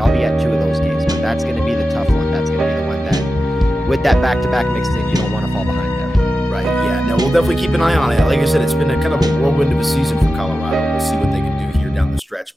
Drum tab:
SD |----o-------o---|----o-------o---|----o-----------|
T1 |----------------|----------------|--------oo------|
T2 |----------------|----------------|------------o---|
FT |o--o--o-o----o-o|o--o--o------o-o|o--o--o-------oo|
BD |o-------o-----o-|o-------o-------|o-------o-------|